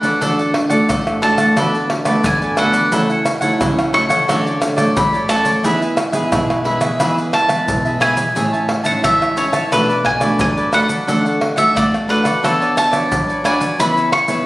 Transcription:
Already playing: F#3 A3 D4 F#4 F#5
0.02 A4 B4 D5, pandeiro, shaker
0.21 D3 A3 D4 F#4 A4 D5 F#5, pandeiro, shaker, surdo
0.39 A4 D5 F#5, pandeiro, shaker
0.54 muted cavaquinho stroke, pandeiro, tamborim
0.70 A3 D4 F#4 A4 D5 F#5, pandeiro, shaker
0.89 A2 D4 A4 D5 F#5, pandeiro, tamborim, shaker, surdo
1.07 pandeiro, tamborim, shaker
1.22 A3 D4 F#4 A4 D5 F#5 A5, pandeiro
1.38 A4 D5 F#5, pandeiro, tamborim, shaker
1.56 D3 A3 B3 D4 F#4 A4 B4 D5, pandeiro, tamborim, shaker, surdo
1.74 A4 B4 D5, pandeiro, shaker
1.90 muted cavaquinho stroke, pandeiro, tamborim
2.05 A3 B3 F#4 A4 B4 D5, pandeiro, tamborim, shaker
2.24 D3 G#5, pandeiro, shaker, surdo
2.42 A4 B4 D5, pandeiro, shaker
2.57 A3 B3 D4 F#4 A4 B4 D5 F#5, pandeiro, tamborim, shaker
2.73 A4 B4 D5, pandeiro, shaker
2.92 C#3 F#3 A3 E4 A4 C#5 F#5, pandeiro, shaker, surdo
3.09 A4 C#5 F#5, pandeiro, shaker
3.25 muted cavaquinho stroke, pandeiro, tamborim, shaker
3.41 F#3 A3 E4 A4 C#5 F#5, pandeiro, shaker
3.60 C#3 E4 A4 C#5 F#5, pandeiro, tamborim, shaker, surdo
3.79 pandeiro, tamborim, shaker
3.93 F#3 A3 E4 A4 C#5 F#5 C#6, pandeiro
4.09 A4 C#5 F#5, pandeiro, tamborim, shaker
4.28 D3 F#3 A3 C#4 F#4 A4 C#5 D5, pandeiro, tamborim, shaker, surdo
4.46 A4 C#5 D5, pandeiro, shaker
4.61 muted cavaquinho stroke, pandeiro, tamborim, shaker
4.77 F#3 A3 A4 C#5 D5, pandeiro, tamborim, shaker
4.96 A2 B5, pandeiro, shaker, surdo
5.13 A4 C#5 D5, pandeiro, shaker
5.29 F#3 A3 C#4 F#4 A4 C#5 D5 A5, pandeiro, tamborim, shaker
5.44 A4 C#5 D5, pandeiro, shaker
5.63 E3 G#3 B3 E4 G#4 B4 E5, pandeiro, shaker, surdo
5.81 G#4 B4 E5, pandeiro, shaker
5.96 muted cavaquinho stroke, pandeiro, tamborim, shaker
6.12 G#3 B3 E4 G#4 B4 E5, pandeiro, shaker
6.31 B2 E4 G#4 B4 E5, pandeiro, tamborim, shaker, surdo
6.50 pandeiro, tamborim, shaker
6.64 G#3 B3 E4 G#4 B4 E5, pandeiro
6.81 G#4 B4 E5, pandeiro, tamborim, shaker
7.00 E3 G#3 B3 E4 G#4 B4 E5, pandeiro, tamborim, shaker, surdo
7.17 G#4 B4 E5, pandeiro, shaker
7.32 A5, muted cavaquinho stroke, pandeiro, tamborim
7.48 G#3 B3 E4 B4 E5, pandeiro, tamborim, shaker
7.68 B2, pandeiro, shaker, surdo
7.85 G#4 B4 E5, pandeiro, shaker
8.00 G#3 B3 E4 G#4 B4 E5 G#5, pandeiro, tamborim, shaker
8.16 G#4 B4 E5, pandeiro, shaker
8.35 A2 G#3 C#4 E4 G#4 C#5 E5 A5, pandeiro, shaker, surdo
8.53 C#5 E5 A5, pandeiro, shaker
8.68 muted cavaquinho stroke, pandeiro, tamborim
8.84 G#3 C#4 E4 C#5 E5 F#5 A5, pandeiro, shaker
9.04 E3 C#5 E5 A5, pandeiro, tamborim, shaker, surdo
9.22 pandeiro, tamborim, shaker
9.36 G#3 C#4 E4 G#4 C#5 E5 A5, pandeiro, shaker
9.53 C#5 E5 A5, pandeiro, tamborim, shaker
9.72 B2 A3 D4 F#4 A4 B4 D5, pandeiro, tamborim, shaker, surdo
9.89 A4 B4 D5, pandeiro, shaker
10.04 G#5, muted cavaquinho stroke, pandeiro, tamborim, surdo
10.20 A3 D4 F#4 A4 B4 D5, pandeiro, tamborim, shaker
10.39 F#3 G#5, pandeiro, shaker, surdo
10.57 A4 B4 D5, pandeiro, shaker
10.72 A3 D4 F#4 A4 B4 D5 F#5, pandeiro, tamborim, shaker
10.88 A4 B4 D5, pandeiro, shaker
11.07 D3 A3 D4 F#4 A4 D5 F#5, pandeiro, shaker, surdo
11.25 A4 D5 F#5, pandeiro, shaker
11.41 muted cavaquinho stroke, pandeiro, tamborim
11.56 A3 D4 F#4 A4 D5 E5 F#5, pandeiro, shaker
11.75 A3 D4 A4 D5 F#5, pandeiro, tamborim, shaker, surdo
11.94 pandeiro, tamborim, shaker
12.08 A3 D4 F#4 A4 B4 D5 F#5, pandeiro
12.24 A4 D5 F#5, pandeiro, tamborim, shaker
12.42 B3 D4 F#4 A4 B4 C#5 D5, pandeiro, tamborim, shaker, surdo
12.61 B4 C#5 D5, pandeiro, shaker
12.75 A5, muted cavaquinho stroke, pandeiro, tamborim, shaker
12.91 D4 F#4 B4 C#5 D5, pandeiro, tamborim, shaker
13.11 F#3, pandeiro, shaker, surdo
13.28 B4 C#5 D5, pandeiro, shaker
13.44 D4 F#4 B4 C#5 D5 G#5, pandeiro, tamborim, shaker
13.60 B4 C#5 D5, pandeiro, shaker
13.79 C#3 B3 E4 G#4 B4 C#5 E5 B5, pandeiro, shaker, surdo
13.97 B4 C#5 E5, pandeiro, shaker
14.12 C#6, pandeiro, tamborim
14.28 B3 E4 G#4 B4 C#5 E5, pandeiro, shaker

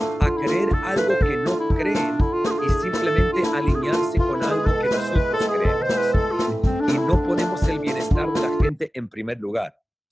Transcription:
Already playing: A2
0.00 A3
0.09 snare
0.22 D3 F4, kick
0.37 E4
0.46 A3 D4 F4, snare
0.71 A2 A4, kick
0.95 A3 D4 F4 B4, snare
1.10 C5
1.21 D3 A4, kick
1.46 A3 D4 F4, snare
1.60 E4
1.70 A2 D4, kick
1.95 A3 D4 F4, snare
2.20 D3 E4, kick
2.33 F4
2.44 A3 D4 F4 G#4, snare
2.51 F4
2.59 G#4
2.69 A2, kick
2.83 A4
2.92 A3 D4 F4, snare
3.06 A4, snare
3.18 D3, kick
3.33 F4
3.43 A3 D4 E4 F4, snare
3.68 A2 F4, kick, snare
3.75 G#4
3.83 F4
3.92 A3 D4 F4, snare
4.17 E3 F4, kick
4.33 E4
4.42 G#3 B3 E4, snare
4.50 G#4
4.61 B4
4.65 B2 A4, kick
4.83 B4
4.91 G#3 B3 E4, snare
4.98 C5
5.16 E3 B4, kick
5.31 A4
5.40 G#3 B3 E4, snare
5.48 G#4
5.64 B2 A4, kick
5.82 C5
5.89 G#3 B3 E4, snare
5.98 B4
6.13 A2 A4, kick
6.31 F4
6.39 A3 C4 E4, snare
6.63 A2 C4, kick, snare
6.80 D4
6.88 A3 C4 E4, snare
6.97 E4
7.12 D3 D4, kick
7.20 C4
7.26 D4
7.37 A3 D4 F4, snare
7.62 A2, kick, snare
7.86 A3 D4 F4, snare
7.99 snare
8.10 D3 F4, kick
8.25 E4
8.35 A3 D4 F4, snare
8.59 A2 A4, kick

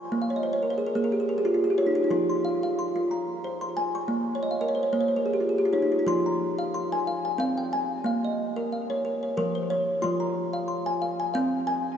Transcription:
Already playing: G#5 C6 C#6
0.12 A#3
0.22 F5
0.30 C#5
0.36 D#5
0.43 C5
0.53 C#5
0.63 A#4
0.70 C5
0.78 G#4
0.87 A#4
0.95 A#3 G#4
1.04 A#4
1.12 G4
1.20 G#4
1.29 A#4
1.38 G#4
1.45 F4 G4
1.54 F4
1.64 G#4
1.70 G4
1.78 F4 C#5
1.87 D#4
1.95 F4
2.04 D#4
2.11 F3 F4
2.30 C6
2.45 F5
2.63 F5
2.79 C6
2.96 F4
3.11 A#5
3.44 C5
3.61 C6
3.77 G#5
3.95 C#6
4.08 A#3
4.35 C#5
4.43 D#5
4.51 F5
4.61 A#4 D#5
4.68 C#5
4.75 C5
4.83 C#5
4.93 A#3 C5
5.01 C#5
5.08 C5
5.16 A#4
5.26 G#4
5.34 G4
5.40 F4
5.49 G#4
5.58 G4
5.65 F4
5.73 D#4 C#5
5.82 D#4
5.92 F4
5.99 D#4
6.07 F3 F4 C6
6.26 A#5
6.59 F5
6.74 C6
6.92 G#5
7.07 F5
7.25 G#5
7.38 C4 F5
7.58 G5
7.73 G#5
8.04 A#3 F5
8.25 D#5
8.56 A#4
8.72 F5
8.90 C#5
9.05 A#4
9.23 C#5
9.37 F3 A#4
9.55 C5
9.70 C#5
10.02 F3 F4 C6
10.20 A#5
10.53 F5
10.68 C6
10.86 G#5
11.02 F5
11.20 G#5
11.34 C4 F5
11.67 G#5

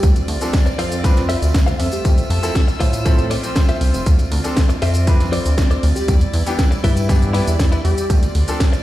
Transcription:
0.03 D2 C4 F4 D5, kick, closed hi-hat, tambourine, shaker
0.16 closed hi-hat, tambourine, shaker
0.28 D2, open hi-hat
0.41 F3 C4 D4 A4, closed hi-hat, tambourine, shaker
0.53 kick, snare, closed hi-hat, tambourine, shaker
0.66 muted clean electric guitar stroke, tambourine, shaker
0.78 F2 F4 A4 C5 F5, open hi-hat
0.92 closed hi-hat, tambourine, shaker
1.04 F3 C4 D4 B4, kick, closed hi-hat, tambourine, shaker
1.17 snare, tambourine, shaker
1.29 F4 A4 C5 E5, open hi-hat
1.42 D2, tambourine, shaker
1.54 kick, snare, closed hi-hat, tambourine, shaker
1.66 F4 A4 C5 F5, tambourine, shaker
1.79 F2 A3 F4 A4 C5 E5 E6, open hi-hat
1.92 G4, tambourine, shaker
2.05 F2, kick, closed hi-hat, tambourine, shaker
2.18 closed hi-hat, tambourine, shaker
2.30 F2 A4, open hi-hat
2.42 F3 C4 E4 A4, closed hi-hat, tambourine, shaker
2.55 kick, snare, closed hi-hat, tambourine, shaker
2.68 muted clean electric guitar stroke, tambourine, shaker
2.80 A2 F4 A4 C5 F5, kick, open hi-hat
2.93 closed hi-hat, tambourine, shaker
3.05 F3 C4 E4 A4 C5, kick, closed hi-hat, tambourine, shaker
3.17 C5, tambourine, shaker
3.30 F4 A4 C5 D5, snare, open hi-hat
3.43 F3 C4 C5, closed hi-hat, tambourine, shaker
3.55 kick, snare, closed hi-hat, tambourine, shaker
3.68 F4 A4 C5 E5, closed hi-hat, tambourine, shaker
3.81 C2, open hi-hat
3.93 F1, muted clean electric guitar stroke, tambourine, shaker
4.06 D2 C4 D5, kick, closed hi-hat, tambourine, shaker
4.19 closed hi-hat, tambourine, shaker
4.32 D2, open hi-hat
4.44 F3 C4 D4 A4, closed hi-hat, tambourine, shaker
4.57 kick, snare, closed hi-hat, tambourine, shaker
4.69 muted clean electric guitar stroke, tambourine, shaker
4.82 F2 F4 A4 C5 E5, open hi-hat
4.94 closed hi-hat, tambourine, shaker
5.07 F3 C4 D4 B4, kick, closed hi-hat, tambourine, shaker
5.20 snare, tambourine, shaker
5.32 F4 A4 C5 D5, open hi-hat
5.45 D2, tambourine, shaker
5.58 kick, snare, closed hi-hat, tambourine, shaker
5.70 F4 A4 C5 D5, tambourine, shaker
5.83 D2, open hi-hat
5.96 G4, muted clean electric guitar stroke, tambourine, shaker
6.08 E2 G3 E4, kick, closed hi-hat, tambourine, shaker
6.21 closed hi-hat, tambourine, shaker
6.33 E2, open hi-hat
6.46 E3 B3 D4 G4, closed hi-hat, tambourine, shaker
6.59 kick, snare, closed hi-hat, tambourine, shaker
6.71 muted clean electric guitar stroke, tambourine, shaker
6.84 G2 E4 G4 B4 E5, kick, open hi-hat
6.97 E4, closed hi-hat, tambourine, shaker
7.09 E3 B3 D4 G4, kick, closed hi-hat, tambourine, shaker
7.22 tambourine, shaker
7.33 E3 B3 D4 E4 G4 B4 E5, snare, open hi-hat
7.47 E2, closed hi-hat, tambourine, shaker
7.59 kick, snare, closed hi-hat, tambourine, shaker
7.72 E4 G4 B4 D5, closed hi-hat, tambourine, shaker
7.84 E2 G4, open hi-hat
7.97 muted clean electric guitar stroke, tambourine, shaker
8.10 D2 C4 F4 D5, kick, closed hi-hat, tambourine, shaker
8.23 closed hi-hat, tambourine, shaker
8.35 D2, open hi-hat
8.48 F3 C4 D4 A4, closed hi-hat, tambourine, shaker
8.60 kick, snare, closed hi-hat, tambourine, shaker
8.73 muted clean electric guitar stroke, tambourine, shaker

